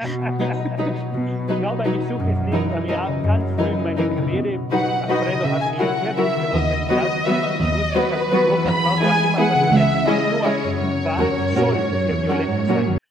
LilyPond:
<<
  \new Staff \with { instrumentName = "Violin section" } { \time 3/4 \key b \major \tempo 4 = 166 r4 b'4 b'4 | r4 b'4 b'4 | r4 ais'4 ais'4 | r4 ais'4 ais'4 |
r4 fis''4 dis''4 | e''8 gis''8 fis''4 e''4 | dis''4 dis''4 e''8 dis''8 | dis''4 b'2 |
b''4 gis''4 fis''4 | e''4 dis''4 cis''4 | cis''2.~ | cis''2~ cis''8 r8 | }
  \new Staff \with { instrumentName = "Violin section" } { \time 3/4 \key b \major r4 dis'4 dis'4 | r4 dis'4 dis'4 | r4 dis'4 dis'4 | r4 dis'4 dis'4 |
r4 <fis' b'>4 <fis' b'>4 | r4 <fis' ais'>4 <fis' ais'>4 | r4 <fis' b'>4 <fis' b'>4 | r4 <fis' b'>4 <fis' b'>4 |
r4 <e' gis'>4 <e' gis'>4 | r4 <e' gis'>4 <e' gis'>4 | r4 <fis' ais'>4 <fis' ais'>4 | r4 <fis' ais'>4 <fis' ais'>4 | }
  \new Staff \with { instrumentName = "Harp" } { \time 3/4 \key b \major b,8 b8 fis'8 dis''8 fis'8 fis8 | b,8 b8 fis'8 dis''8 fis'8 fis8 | fis,8 ais8 e'8 dis''8 e'8 cis8 | fis,8 ais8 e'8 dis''8 e'8 cis8 |
<b, b fis' dis''>2. | <cis ais fis' e''>2. | <dis b fis' dis''>2.~ | <dis b fis' dis''>2. |
<e b e' gis'>2. | <cis cis' e' gis'>2. | <fis, cis' fis' ais'>2.~ | <fis, cis' fis' ais'>2. | }
  \new Staff \with { instrumentName = "Viola section" } { \clef bass \time 3/4 \key b \major r4 fis4 fis4 | r4 fis4 fis4 | r4 e4 e4 | r4 e4 e4 |
r4 <fis dis'>4 <fis dis'>4 | r4 <fis e'>4 <fis e'>4 | r4 <fis b>4 <fis b>4 | r4 <fis b>4 <fis b>4 |
r4 <gis b>4 <gis b>4 | r4 <gis cis'>4 <gis cis'>4 | r4 <fis cis'>4 <fis cis'>4 | r4 <fis cis'>4 <fis cis'>4 | }
  \new Staff \with { instrumentName = "Cello section" } { \clef bass \time 3/4 \key b \major b,4 r2 | b,4 r2 | fis,4 r2 | fis,4 r2 |
b,4 r2 | cis4 r2 | dis,4 r2 | dis,4 r2 |
e,4 r2 | cis,4 r2 | fis,4 e,8 fis,8 ais,8 gis,8 | fis,8 e,8 fis,8 gis,8 ais,8 fis,8 | }
>>